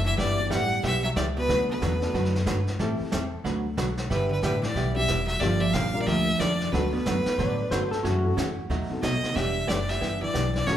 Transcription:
Already playing: upright bass F#1
0.05 hollow-body jazz guitar E3, fiddle E5
0.18 upright bass G1, hollow-body jazz guitar E3 G3 B3 E4 G4, fiddle D5, brush sweep, kick, snare
0.38 upright piano G3 B3 D4 E4 G4
0.50 upright bass A1, hollow-body jazz guitar G3 B3 E4 G4, fiddle F#5, kick, snare, hi-hat pedal
0.83 upright bass B1, hollow-body jazz guitar G3 B3 E4 G4, fiddle E5, brush sweep, kick, snare
1.04 hollow-body jazz guitar F#3, fiddle E5
1.16 upright bass C#2, hollow-body jazz guitar E3 G3 B3 E4 G4, fiddle D5, kick, snare, hi-hat pedal
1.37 hollow-body jazz guitar B2, fiddle B4
1.49 upright bass D2, hollow-body jazz guitar D3 F#3 A3 D4 F#4 B4, brush sweep, kick, snare
1.69 hollow-body jazz guitar B2, fiddle B4
1.82 upright bass E2, hollow-body jazz guitar D3 F#3 A3 D4 F#4 B4, kick, snare, hi-hat pedal
2.01 upright piano A3 B3 D4 F#4 A4, snare
2.14 upright bass F#2, hollow-body jazz guitar D3 F#3 A3 D4 F#4 B4, brush sweep, kick, snare
2.25 snare
2.36 snare
2.46 hollow-body jazz guitar D3 F#3 A3 D4 F#4 B4, kick, snare, hi-hat pedal
2.67 snare
2.79 upright bass A2, hollow-body jazz guitar E3 G3 C4 E4 A4, upright piano A3 C4 E4 G4 A4, brush sweep, kick, snare
3.00 muted upright bass stroke
3.12 upright bass E2, hollow-body jazz guitar E3 G3 C4 E4 A4, kick, snare, hi-hat pedal
3.44 upright bass D2, hollow-body jazz guitar D3 F#3 A3 D4 F#4 B4, brush sweep, kick, snare
3.77 upright bass B1, hollow-body jazz guitar D3 F#3 A3 D4 F#4 B4, kick, snare, hi-hat pedal
3.97 snare
4.10 upright bass G1, hollow-body jazz guitar D3 G3 B3 E4 G4, fiddle B4, brush sweep, kick, snare
4.29 hollow-body jazz guitar D3, fiddle B4
4.42 upright bass A1, hollow-body jazz guitar D3 G3 B3 E4 G4, fiddle B4, kick, snare, hi-hat pedal
4.62 hollow-body jazz guitar E3, fiddle D5, snare
4.75 upright bass B1, hollow-body jazz guitar G3 B3 E4 G4, brush sweep, kick, snare
4.95 hollow-body jazz guitar G3, upright piano G3 B3 D4 E4 G4, fiddle E5
5.08 upright bass E1, hollow-body jazz guitar G3 B3 E4 G4, kick, snare, hi-hat pedal
5.26 hollow-body jazz guitar F#3, fiddle E5, snare
5.40 upright bass G1, hollow-body jazz guitar D3 F3 A#3 D4 G4, upright piano G3 A#3 D4 F4 G4, fiddle D5, brush sweep, kick, snare
5.60 hollow-body jazz guitar F3, fiddle E5
5.73 upright bass A#1, hollow-body jazz guitar D3 F3 G3 A#3 D4 G4, fiddle F5, kick, snare, hi-hat pedal
5.93 upright piano G3 A#3 D4 F4 A#4
6.02 hollow-body jazz guitar F3, fiddle D5
6.06 upright bass D2, hollow-body jazz guitar D3 F3 A#3 D4 G4, fiddle E5, brush sweep, kick, snare
6.38 upright bass F2, hollow-body jazz guitar D3 F3 A#3 D4 G4, fiddle D5, kick, snare, hi-hat pedal
6.60 snare
6.71 upright bass D2, hollow-body jazz guitar B2 D3 F#3 A3 D4 F#4 B4, upright piano A3 B3 D4 F#4 A4, fiddle B4, brush sweep, kick, snare
6.93 hollow-body jazz guitar B2, fiddle B4
7.06 upright bass F#2, hollow-body jazz guitar D3 F#3 A3 D4 F#4 B4, kick, snare, hi-hat pedal
7.26 muted upright bass stroke, snare
7.38 upright bass A2, hollow-body jazz guitar D3 F#3 A3 D4 F#4 B4, pedal steel guitar D5, brush sweep, kick, snare
7.71 upright bass G2, hollow-body jazz guitar D3 F#3 A3 D4 F#4 B4, upright piano A3 B3 D4 F#4 A4, pedal steel guitar C5, kick, snare, hi-hat pedal
7.91 pedal steel guitar A4, snare
8.03 upright bass F#2, hollow-body jazz guitar C#3 E3 A3 C#4 F#4, pedal steel guitar F#4, brush sweep, kick, snare
8.24 upright piano A3 C#4 E4 F#4 A4
8.37 upright bass E2, hollow-body jazz guitar C#3 E3 A3 C#4 F#4, kick, snare, hi-hat pedal
8.70 upright bass D#2, hollow-body jazz guitar B2 F#3 A3 D#4 F#4, brush sweep, kick, snare
8.90 upright piano B3 C4 D#4 F#4 A4, muted upright bass stroke
9.02 upright bass B1, hollow-body jazz guitar B2 F#3 A3 D#4 F#4, fiddle D#5, kick, snare, hi-hat pedal
9.23 muted upright bass stroke, snare
9.35 upright bass E1, hollow-body jazz guitar E3 G3 B3 D4 G4, fiddle E5, brush sweep, kick, snare
9.67 upright bass F#1, hollow-body jazz guitar E3 B3 D4 G4, fiddle D5, kick, snare, hi-hat pedal
9.89 hollow-body jazz guitar G3, fiddle E5, snare
10.01 upright bass G1, hollow-body jazz guitar E3 B3 D4 G4, brush sweep, kick, snare
10.21 hollow-body jazz guitar E3, fiddle D5, muted upright bass stroke
10.33 upright bass B1, hollow-body jazz guitar E3 B3 D4 G4, kick, snare, hi-hat pedal
10.55 hollow-body jazz guitar E3, fiddle D5, snare
10.67 upright bass A1, hollow-body jazz guitar C#3 E3 A3 C#4 F#4, upright piano A3 C#4 E4 F#4 A4, fiddle C#5, brush sweep, kick, snare

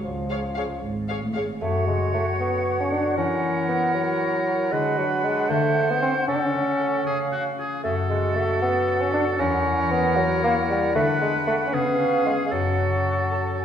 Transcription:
Already playing: harp C#3 C#4 G#4
0.03 double bass section C#2, cello section C#2, bassoon F3
0.30 viola section G#4, violin section C#5 F5
0.56 viola section G#4, violin section C#5 F5
0.83 double bass section G#1, cello section G#2
1.08 viola section G#4, violin section C#5 F5
1.23 cello section A2
1.34 cello section G#2, viola section G#4, violin section C#5 F5
1.61 harp F#2, bassoon A3, clarinet F#4, oboe C#5, flute section F#5
1.87 harp C#3, bassoon G#3
2.13 bassoon A3, harp F#4
2.40 bassoon B3, harp A4
2.65 harp C#5
2.80 bassoon C#4
2.90 bassoon D4, harp A4
3.17 harp E3, bassoon C#4, clarinet E4, oboe A#4
3.42 harp A#3
3.68 bassoon B3, harp F#4
3.94 bassoon F#3, harp A#4
4.20 harp C#5
4.46 harp A#4
4.71 harp D3, bassoon G#3, clarinet D4, oboe B4, flute section F#5
4.97 bassoon F#3, harp D4
5.24 bassoon G#3, harp F#4 B4
5.50 harp D3, bassoon A3, oboe C5
5.76 harp D4
5.90 bassoon B3
6.01 bassoon C4, harp F#4 C5
6.27 harp C#3, bassoon C#4, clarinet C#4, oboe A4
6.35 bassoon D4
6.42 bassoon C#4
6.53 harp A3
6.79 harp F#4 A4
7.05 harp C#3, oboe G#4, flute section F5
7.31 harp C#4, oboe F#4
7.58 harp F4 G#4, oboe G#4
7.83 harp F#2, bassoon A3, clarinet F#4, oboe A4, flute section F#5
8.09 harp C#3, bassoon G#3
8.36 bassoon A3, harp F#4
8.62 bassoon B3, harp A4
8.88 harp C#5
9.01 bassoon C#4
9.14 bassoon D4, harp A4
9.39 harp E2, bassoon C#4, clarinet E4, oboe A#4
9.66 harp E3
9.91 bassoon B3, harp F#4
10.17 bassoon F#3, harp A#4
10.43 bassoon A#3, harp C#5
10.68 bassoon G3, harp A#4
10.94 harp D3, bassoon A3, clarinet D4, oboe B4, flute section F#5
11.20 bassoon G#3, harp B3
11.46 bassoon A3, harp F#4 B4
11.66 bassoon C#4
11.73 harp C#3, bassoon B3, clarinet C#4, oboe G#4, flute section F5
11.99 harp C#4
12.26 bassoon G#3, harp F4 G#4
12.45 bassoon G#3
12.51 harp F#2, bassoon F#3, clarinet F#4, oboe A4, flute section F#5
12.78 harp C#3
13.05 harp F#4
13.31 harp A4, flute section A5
13.57 harp C#5, flute section G#5

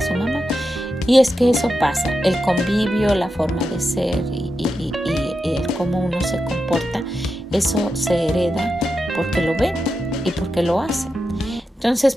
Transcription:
0.00 fingered electric bass F1, reed electric piano G#3 D#4 G4, electric slide guitar D#5
0.15 electric slide guitar A#4
0.27 electric slide guitar D#5
0.49 fingered electric bass D#2, electric slide guitar C5, snare, closed hi-hat
0.75 reed electric piano G#3 D#4 G4
0.91 fingered electric bass F1
1.02 kick, closed hi-hat
1.17 muted fingered electric bass stroke
1.27 fingered electric bass F2, kick, snare
1.41 reed electric piano G#3 D#4 G4
1.53 fingered electric bass D#2, electric slide guitar F5, snare, closed hi-hat
1.70 electric slide guitar D#5
1.80 fingered electric bass D2, electric slide guitar C5
1.97 electric slide guitar F5
2.05 fingered electric bass C#2, reed electric piano B3 D#4 F4, electric slide guitar D#5, kick, closed hi-hat
2.23 electric slide guitar C5
2.32 electric slide guitar F5, snare
2.49 electric slide guitar D#5
2.57 fingered electric bass B1, electric slide guitar C5, snare, closed hi-hat
2.82 reed electric piano B3 D#4 F4
2.86 electric slide guitar B4
2.98 fingered electric bass C#2
3.09 kick, closed hi-hat
3.24 muted fingered electric bass stroke
3.35 fingered electric bass F2
3.49 reed electric piano B3 D#4 F4, kick
3.60 snare, closed hi-hat
3.75 fingered electric bass C#2
4.12 fingered electric bass C#2, reed electric piano B3 D#4 F4, kick, closed hi-hat
4.64 fingered electric bass B1, snare, closed hi-hat
4.90 reed electric piano B3 D#4 F4, electric slide guitar C#5
5.06 fingered electric bass C#2, electric slide guitar D#5
5.17 kick, closed hi-hat
5.33 muted fingered electric bass stroke
5.44 fingered electric bass F2
5.56 reed electric piano B3 D#4 F4, kick
5.68 snare, closed hi-hat
5.76 electric slide guitar C#5
5.84 fingered electric bass C#2
6.13 electric slide guitar C5
6.20 fingered electric bass C2, reed electric piano A#3 C#4 E4, electric slide guitar E5, kick, closed hi-hat
6.48 electric slide guitar C5, snare
6.72 fingered electric bass A#1, electric slide guitar A#4, snare, closed hi-hat
6.99 reed electric piano A#3 C#4 E4
7.14 fingered electric bass C2
7.24 kick, closed hi-hat
7.39 muted fingered electric bass stroke
7.51 fingered electric bass E2, snare
7.65 reed electric piano A#3 C#4 E4, kick
7.76 snare, closed hi-hat
7.91 fingered electric bass C2
8.07 electric slide guitar E5
8.29 fingered electric bass F2, reed electric piano G#3 D#4 G4, kick, closed hi-hat
8.56 electric slide guitar F5, snare
8.81 fingered electric bass D#2, snare, closed hi-hat
8.85 electric slide guitar F5
8.97 electric slide guitar D#5
9.07 reed electric piano G#3 D#4 G4, electric slide guitar C5
9.21 fingered electric bass G2
9.33 fingered electric bass C2, reed electric piano A#3 C#4 E4, electric slide guitar E5, kick, closed hi-hat
9.59 fingered electric bass E2, kick
9.74 reed electric piano A#3 C#4 E4, snare
9.85 snare, closed hi-hat
9.99 fingered electric bass C2
10.12 snare
10.26 snare
10.36 fingered electric bass F2, reed electric piano G#3 D#4 G4, kick, closed hi-hat
10.64 snare
10.89 fingered electric bass D#2, electric slide guitar C4, snare, closed hi-hat
11.14 reed electric piano G#3 D#4 G4, electric slide guitar G#3
11.29 fingered electric bass F2
11.40 electric slide guitar A#3, kick, closed hi-hat
11.56 muted fingered electric bass stroke

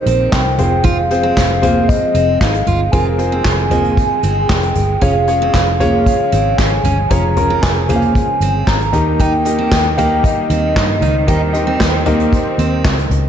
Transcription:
Already playing: grand piano C3 C4 D#4 G4 A#4 C5, string section C3 D#3 F3, soft synth lead C5
0.06 fingered electric bass A#1, steel-string acoustic guitar C4, closed hi-hat, tambourine
0.32 fingered electric bass C2, soft synth lead G5, kick, snare, clap, closed hi-hat, tambourine
0.58 fingered electric bass F1, string section G#3, grand piano C4 F4 G#4 C5, closed hi-hat, floor tom
0.84 steel-string acoustic guitar F4, soft synth lead F5, kick, closed hi-hat, tambourine
1.11 grand piano C4 F4 G#4 C5, closed hi-hat, tambourine
1.23 steel-string acoustic guitar C4
1.37 fingered electric bass F1, kick, snare, clap, closed hi-hat, tambourine
1.62 steel-string acoustic guitar A#3, grand piano C4 F4 G#4 C5, closed hi-hat, floor tom, tambourine
1.88 soft synth lead D#5, kick, closed hi-hat, tambourine
2.14 fingered electric bass F1, steel-string acoustic guitar C4, closed hi-hat, tambourine
2.40 fingered electric bass G#1, steel-string acoustic guitar D#4, soft synth lead F5, kick, snare, clap, closed hi-hat, tambourine
2.54 closed hi-hat
2.67 fingered electric bass G1, string section D#3, steel-string acoustic guitar F4, closed hi-hat, floor tom, tambourine
2.92 fingered electric bass F1, grand piano C4 F4 G#4 A#4, steel-string acoustic guitar F4, soft synth lead G#5, kick, closed hi-hat
3.18 grand piano C4 F4 G#4 C5, soft synth lead G#5, closed hi-hat, tambourine
3.32 steel-string acoustic guitar C4
3.45 fingered electric bass F1, kick, snare, clap, closed hi-hat, tambourine
3.71 steel-string acoustic guitar A#3, grand piano C4 F4 G#4 D#5, closed hi-hat, floor tom, tambourine
3.85 closed hi-hat
3.97 kick, closed hi-hat, tambourine
4.23 fingered electric bass G1, steel-string acoustic guitar C4, closed hi-hat, tambourine
4.48 fingered electric bass F1, soft synth lead G5, kick, snare, clap, closed hi-hat, tambourine
4.63 closed hi-hat
4.76 fingered electric bass G1, closed hi-hat, floor tom, tambourine
5.01 fingered electric bass F1, string section C#3 F3, steel-string acoustic guitar C#4, grand piano C#4 F4 G#4 C#5, soft synth lead F5, kick, closed hi-hat
5.28 grand piano C#4 F4 G#4 C#5, closed hi-hat, tambourine
5.42 steel-string acoustic guitar C4
5.54 fingered electric bass F1, kick, snare, clap, closed hi-hat, tambourine
5.80 steel-string acoustic guitar A#3, grand piano C#4 F4 G#4 C#5, closed hi-hat, floor tom, tambourine
6.05 soft synth lead F5, kick, closed hi-hat, tambourine
6.32 fingered electric bass G#1, steel-string acoustic guitar C4, closed hi-hat, tambourine
6.57 fingered electric bass G#1, steel-string acoustic guitar C#4, soft synth lead G#5, kick, snare, clap, closed hi-hat, tambourine
6.84 fingered electric bass G1, steel-string acoustic guitar C#4, closed hi-hat, floor tom
7.10 fingered electric bass F1, grand piano C#4 F4 G#4 C#5, steel-string acoustic guitar C#4, soft synth lead A#5, kick, closed hi-hat, tambourine
7.37 grand piano C#4 F4 G#4 A#4, closed hi-hat, floor tom, tambourine
7.50 steel-string acoustic guitar C4
7.62 fingered electric bass F1, soft synth lead G#5, kick, snare, clap, closed hi-hat, tambourine
7.89 grand piano C#3 F4 G#4 C5, steel-string acoustic guitar A#3, closed hi-hat, floor tom, tambourine
7.96 grand piano F5
8.02 closed hi-hat
8.15 kick, closed hi-hat, tambourine
8.41 fingered electric bass G1, steel-string acoustic guitar C4, closed hi-hat, tambourine
8.67 fingered electric bass G#1, soft synth lead A#5, kick, snare, clap, closed hi-hat, tambourine
8.81 closed hi-hat
8.93 fingered electric bass D#2, grand piano D#3 D#4 G4 A#4 D#5, string section D#3 G3 A#3, closed hi-hat, floor tom, tambourine
9.19 steel-string acoustic guitar D#4, soft synth lead G5, kick, closed hi-hat, tambourine
9.45 grand piano D#4 G4 A#4 D#5, closed hi-hat, tambourine
9.59 steel-string acoustic guitar C4
9.72 fingered electric bass D#2, kick, snare, clap, closed hi-hat, tambourine
9.97 steel-string acoustic guitar A#3, grand piano D#4 G4 A#4 F5, closed hi-hat, floor tom, tambourine
10.24 soft synth lead D#5, kick, closed hi-hat, tambourine
10.50 fingered electric bass D#2, steel-string acoustic guitar C4, closed hi-hat, tambourine
10.76 fingered electric bass G2, steel-string acoustic guitar D#4, kick, snare, clap, closed hi-hat, tambourine
11.01 fingered electric bass C#2, grand piano D#3, string section C4, steel-string acoustic guitar D#4, closed hi-hat, floor tom
11.27 fingered electric bass D#2, grand piano D#4 G4 A#4 D#5, steel-string acoustic guitar D#4, soft synth lead G5, kick, closed hi-hat, tambourine
11.53 grand piano D#4 G4 A#4 D#5, closed hi-hat, tambourine
11.67 steel-string acoustic guitar C4
11.80 fingered electric bass D#2, kick, snare, clap, closed hi-hat, tambourine
12.06 steel-string acoustic guitar A#3, grand piano D#4 G4 A#4 D#5, closed hi-hat, floor tom, tambourine
12.20 closed hi-hat
12.33 kick, closed hi-hat, tambourine
12.58 fingered electric bass D#2, steel-string acoustic guitar C4, closed hi-hat, tambourine
12.85 fingered electric bass C#2, kick, snare, clap, closed hi-hat, tambourine
12.98 closed hi-hat
13.10 fingered electric bass C#2, closed hi-hat, floor tom

